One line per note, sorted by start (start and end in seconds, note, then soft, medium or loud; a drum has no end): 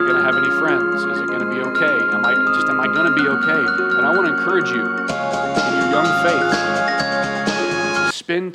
0.00 0.20 C#4 medium
0.00 0.44 F4 medium
0.00 1.24 G#4 medium
0.00 1.24 C#5 medium
0.00 1.24 F5 medium
0.00 1.26 C6 medium
0.08 0.31 F3 loud
0.08 0.32 F6 medium
0.20 0.68 G#3 medium
0.32 0.55 F3 medium
0.32 1.00 F6 medium
0.45 0.92 C#4 loud
0.56 0.79 F3 medium
0.68 1.16 F4 medium
0.80 1.03 F3 medium
0.92 1.28 G#3 medium
1.04 1.28 F3 medium
1.16 1.28 C#4 loud
1.28 1.51 D#3 medium
1.28 3.17 G#4 medium
1.28 3.17 C5 medium
1.28 3.17 D#5 medium
1.28 3.17 C6 medium
1.40 1.87 G#3 medium
1.52 1.75 D#3 medium
1.64 2.12 C4 medium
1.75 1.99 D#3 medium
1.75 2.23 F6 loud
1.88 2.35 D#4 loud
2.00 2.22 D#3 medium
2.12 2.59 G#3 medium
2.24 2.46 D#3 medium
2.24 2.48 F6 loud
2.36 2.83 C4 loud
2.47 2.70 D#3 medium
2.47 2.96 D#6 loud
2.59 3.06 D#4 medium
2.71 2.94 D#3 medium
2.83 3.19 G#3 medium
2.95 3.19 D#3 medium
2.95 3.20 F6 loud
3.07 3.19 C4 loud
3.19 3.42 F#3 medium
3.19 5.08 A#4 medium
3.19 8.11 C#5 medium
3.19 5.07 F#5 medium
3.19 5.07 C#6 medium
3.19 3.43 F#6 loud
3.31 3.78 A#3 medium
3.43 3.65 F#3 medium
3.43 3.67 F6 medium
3.55 4.02 C#4 medium
3.67 3.89 F#3 medium
3.67 3.89 F#6 loud
3.78 4.26 F#4 medium
3.90 4.12 F#3 medium
3.90 4.15 F6 loud
4.02 4.49 A#3 medium
4.13 4.36 F#3 medium
4.13 4.82 F#6 loud
4.26 4.73 C#4 loud
4.38 4.60 F#3 medium
4.49 4.97 F#4 medium
4.61 4.84 F#3 medium
4.74 5.09 A#3 medium
4.85 5.09 F#3 medium
4.98 5.09 C#4 medium
5.08 5.66 C#2 loud
5.08 5.32 C#3 medium
5.08 5.32 F3 medium
5.08 5.29 G#3 loud
5.08 5.30 C#4 medium
5.08 5.31 F4 loud
5.08 8.11 G#4 medium
5.08 5.32 G#4 medium
5.08 7.43 F5 medium
5.08 8.11 F5 medium
5.08 8.11 C#6 medium
5.08 kick loud
5.08 closed hi-hat medium
5.08 shaker loud
5.21 5.69 G#3 medium
5.31 5.56 F3 medium
5.31 5.44 G#3 medium
5.31 5.44 C#4 medium
5.31 5.43 F4 medium
5.31 5.42 G#4 medium
5.31 kick medium
5.31 closed hi-hat medium
5.31 shaker medium
5.43 5.54 C#4 soft
5.43 5.93 C#4 medium
5.43 5.55 F4 soft
5.43 5.55 G#4 medium
5.54 5.67 C#3 medium
5.54 5.80 F3 medium
5.54 5.68 G#3 medium
5.54 5.68 C#4 medium
5.54 5.68 F4 loud
5.54 5.66 G#4 medium
5.54 5.94 F6 medium
5.54 snare loud
5.54 closed hi-hat medium
5.54 shaker loud
5.67 5.92 C#4 soft
5.67 6.16 F4 medium
5.67 5.91 F4 soft
5.67 5.89 G#4 medium
5.67 snare soft
5.81 6.00 G#1 loud
5.81 6.04 F3 medium
5.81 kick medium
5.81 closed hi-hat medium
5.81 shaker medium
5.91 6.40 G#3 medium
5.91 6.16 C#4 soft
5.91 6.15 F4 medium
5.91 6.13 G#4 medium
5.91 6.05 D#6 medium
6.04 6.79 G#1 medium
6.04 6.27 F3 medium
6.04 6.41 F6 medium
6.04 closed hi-hat medium
6.04 shaker medium
6.15 6.64 C#4 medium
6.15 6.27 C#4 soft
6.15 6.28 F4 soft
6.15 6.27 G#4 soft
6.15 closed hi-hat soft
6.28 6.52 F3 medium
6.28 6.40 G#3 medium
6.28 6.40 C#4 medium
6.28 6.39 F4 medium
6.28 6.38 G#4 medium
6.28 closed hi-hat medium
6.28 shaker medium
6.39 6.49 C#4 soft
6.39 6.50 F4 medium
6.39 6.88 F4 medium
6.39 6.51 G#4 medium
6.39 6.53 F#6 loud
6.49 6.74 C#3 medium
6.49 6.75 F3 medium
6.49 6.73 G#3 medium
6.49 6.74 C#4 medium
6.49 6.75 F4 medium
6.49 6.76 G#4 medium
6.49 6.89 G#6 loud
6.49 snare loud
6.49 closed hi-hat medium
6.49 shaker medium
6.65 7.11 G#3 medium
6.74 6.99 F3 medium
6.74 6.87 G#3 medium
6.74 6.87 C#4 medium
6.74 6.87 F4 medium
6.74 6.85 G#4 medium
6.74 closed hi-hat medium
6.74 shaker medium
6.86 7.34 C#4 medium
6.86 6.98 C#4 soft
6.86 6.98 F4 medium
6.86 6.99 G#4 medium
6.86 7.00 A#6 loud
6.98 7.56 C#2 loud
6.98 7.22 C#3 medium
6.98 7.23 F3 loud
6.98 7.21 G#3 medium
6.98 7.21 C#4 medium
6.98 7.23 F4 loud
6.98 7.23 G#4 loud
6.98 7.98 G#6 loud
6.98 kick loud
6.98 closed hi-hat medium
6.98 shaker loud
7.12 7.59 G#3 medium
7.12 closed hi-hat soft
7.22 7.46 F3 medium
7.22 7.34 G#3 medium
7.22 7.35 C#4 medium
7.22 7.36 F4 medium
7.22 7.34 G#4 medium
7.22 kick loud
7.22 closed hi-hat medium
7.22 shaker medium
7.35 7.83 C#4 medium
7.35 7.46 C#4 soft
7.35 7.46 F4 medium
7.35 7.47 G#4 medium
7.35 closed hi-hat soft
7.46 7.58 C#3 medium
7.46 7.70 F3 medium
7.46 7.59 G#3 medium
7.46 7.59 C#4 medium
7.46 7.59 F4 medium
7.46 7.57 G#4 loud
7.46 8.11 G#5 loud
7.46 snare loud
7.46 closed hi-hat medium
7.46 shaker loud
7.58 7.82 C#4 medium
7.58 8.07 F4 medium
7.58 7.81 F4 medium
7.58 7.80 G#4 medium
7.58 closed hi-hat soft
7.71 7.90 G#1 medium
7.71 7.94 F3 medium
7.71 kick medium
7.71 closed hi-hat medium
7.71 shaker medium
7.81 8.11 G#3 medium
7.81 8.05 C#4 soft
7.81 8.04 F4 soft
7.81 8.03 G#4 medium
7.81 closed hi-hat soft
7.94 8.11 G#1 loud
7.94 8.11 F3 medium
7.94 8.11 F6 medium
7.94 closed hi-hat medium
7.94 shaker loud
8.04 8.11 C#4 soft
8.04 8.11 C#4 loud
8.04 8.11 F4 medium
8.04 8.11 G#4 medium